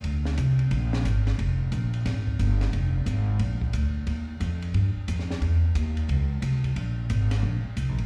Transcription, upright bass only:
X:1
M:4/4
L:1/8
Q:"Swing" 1/4=179
K:Bbmix
V:1 name="Upright bass" clef=bass
D,,2 C,,2 B,,,2 A,,,2 | F,,,2 B,,,2 A,,,2 G,,,2 | F,,,2 A,,,2 B,,,2 D,,2 | E,,2 F,,2 G,, z F,,2 |
=E,,2 _E,,2 _D,,2 C,,2 | B,,,2 A,,,2 B,,, z (3C,, B,,, A,,, |]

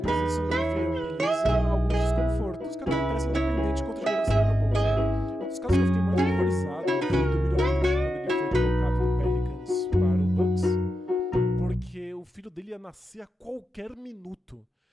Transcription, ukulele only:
X:1
M:4/4
L:1/8
Q:"Swing" 1/4=85
K:B
V:1 name="Ukulele"
[DGB] [EB] [EGB] [EB] [DEGB] [EB] [EGB] [DEB] | [CEGB] [CEB] [CEGB] [CEB] [CEGB] [CEB] [CEGB] [CEB] | [CFAc] [CFc] [CFAc] [CFc] [CFAc] [CFc] [CFAc] [CFc] | [DFB] [DF] [DFB] [DF] [DFB] [DF] [DFAB] [DFA] |
[DFAB] z6 z |]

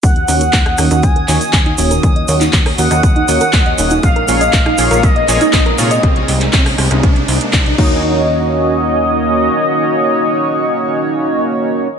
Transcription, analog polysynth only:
X:1
M:4/4
L:1/16
Q:1/4=120
K:Ebdor
V:1 name="Analog polysynth"
z2 [E,B,DEGd] z3 [E,B,DEGd] [E,B,DEGd] z2 [E,B,DEGd] z3 [E,B,DEGd] z | z2 [E,B,DEGd] z3 [E,B,DEGd] [E,B,DEGd] z2 [E,B,DEGd] z3 [B,,B,DEGd] z | z2 [B,,B,DFAd] z3 [B,,B,DFAd] [B,,B,DFAd] z2 [B,,B,DFAd] z3 [C,B,DFAd] z | z12 z2 [B,DEGd]2- |
[B,DEGd]16- | [B,DEGd]16 |]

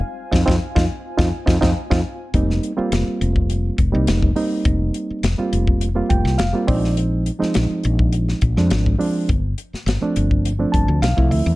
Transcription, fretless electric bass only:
X:1
M:4/4
L:1/16
Q:1/4=104
K:Fdor
V:1 name="Fretless electric bass" clef=bass
z2 F,, F,, z F,, z2 F,, z F,, F,, z F,, z2 | F,,,2 z2 F,,, z F,,,4 F,,, C,, F,,,2 z2 | F,,,2 z2 F,,, z F,,,4 F,,, C,, F,,, z B,,,2- | B,,,3 z B,,, z B,,,4 B,,, F,, A,,,2 z2 |
G,,,2 z2 G,,, z G,,,4 G,,, D,, =B,,, C,, D,, =E,, |]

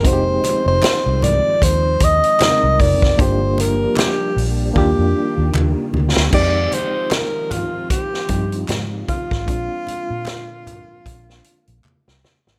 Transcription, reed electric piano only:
X:1
M:4/4
L:1/8
Q:"Swing 16ths" 1/4=76
K:Fdor
V:1 name="Reed electric piano"
[A,CE_G=G]6 [A,CEB]2 | [B,DFG]4 [B,DFG]4 | [A,CEG]4- [A,CEG] [F,CEG]3 | [A,CDF]8 |]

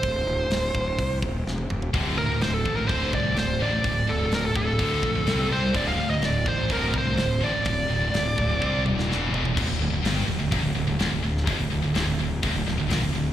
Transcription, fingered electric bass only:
X:1
M:4/4
L:1/16
Q:1/4=126
K:Cdor
V:1 name="Fingered electric bass" clef=bass
D,,,2 D,,,2 D,,,2 D,,,2 C,,2 E,,,2 =E,,,2 E,,,2 | D,,,2 D,,2 D,,,2 A,,,2 D,,,2 C,,2 D,,,2 A,,,2 | D,,,2 D,,,2 D,,,2 D,,,2 D,,2 B,,,2 C,,2 C,,2 | D,,,2 D,,2 D,,,2 A,,,2 D,,,2 C,,2 D,,,2 A,,,2 |
D,,,2 D,,,2 D,,,2 D,,,2 C,,2 E,,,2 =E,,,2 E,,,2 | D,,, D,,, D,,, D,,, G,,,2 D,,, D,,, =E,,, D,,, D,,, D,,, D,,, D,,, D,,,2 | F,,, D,,, D,,, D,,, D,,, D,,, D,,,2 =E,,, D,,, D,,, D,,, B,,, D,,, D,,,2 |]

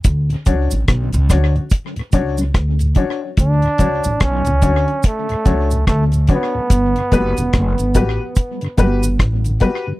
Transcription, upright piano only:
X:1
M:4/4
L:1/16
Q:"Swing 16ths" 1/4=72
K:D
V:1 name="Upright piano"
z2 [DFc] z3 [DFc] [Fc] z2 [DFc] z3 [DFc] [Fc] | z2 [DFc] z3 [DFc] z3 [DFc] z3 [DFc] z | z2 [FGB] z3 [FGB] z3 [FGB] z3 [FGB] z |]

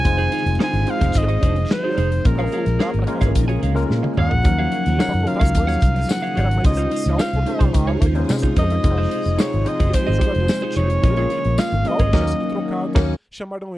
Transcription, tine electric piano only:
X:1
M:4/4
L:1/16
Q:1/4=109
K:Ebdor
V:1 name="Tine electric piano"
[A,CEFc]3 z [A,CEFc]2 [A,CEFc]6- [A,CEFc] z3 | [A,B,DFB]4- [A,B,DFB] z [A,B,DFB]4 z [A,B,DFB]4 z | [F,G,DEB]3 z [G,DEFB]2 [G,DEFB]6- [G,DEFB] z3 | [A,DEFc]4- [A,DEFc] z [A,DEFc]4 z [A,DEFc]4 z |
[A,CEFBc]3 z [A,CEFc]2 [A,CEFc]6- [A,CEFc] z3 | [A,B,DFAB]4- [A,B,DFAB] z [A,B,DFB]2 [G,B,DEB]2 z4 [G,B,DEB]2 |]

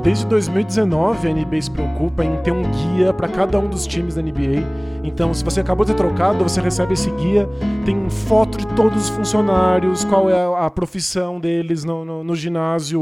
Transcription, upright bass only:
X:1
M:4/4
L:1/8
Q:1/4=139
K:C#phr
V:1 name="Upright bass" clef=bass
G,,4 ^D,, G,,, ^A,,, ^B,,, | C,,4 G,,, G,,,3 | C,,4 C,, C,,3 | B,,,4 F,, F,, G,,,2 |
C,,4 G,,, G,,,3 | [K:A] A,,,4 E,,4 |]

